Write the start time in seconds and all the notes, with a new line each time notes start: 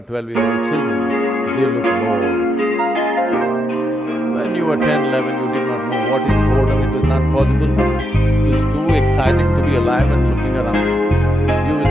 0.35 A#2 A#3 F4 G#4 C#5
0.73 C#4
1.10 G#3
1.47 C#4
1.84 A#3 F4 G#4 C#5
2.21 C#4
2.59 G#3
2.79 F5 A#5
2.95 F4 D#5 G#5
3.17 C5 F5
3.32 C3 A#3 D#4 G4 A#4
3.41 C5
3.69 D#4
4.07 A#3
4.44 D#4
4.80 A#3 D#4 G4 C5
5.18 D#4
5.55 A#3
5.92 G4
6.28 G#1 G#3 D#4 G4 C5
6.67 D#4
7.03 D#2 C4
7.40 C2 D#4
7.77 G#3 D#4 F4 G4 C5
7.99 G4
8.14 G#1 D#4
8.52 C4
8.89 G1 G4
9.25 F1 F3 G#3 D#4 F4 C5
9.63 D#4
9.99 C2 C4
10.37 G#1 D#4
10.73 G#3 D#4 F4 G#4 C5
11.11 F1 D#4
11.48 C4 D#5 G#5
11.84 G#1 G#4 C5 F5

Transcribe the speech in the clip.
12-year-old children, they look bored. When you were 10, 11, you did not know what is boredom, it was not possible. It was too exciting to be alive and looking around. Mm-hmm. You will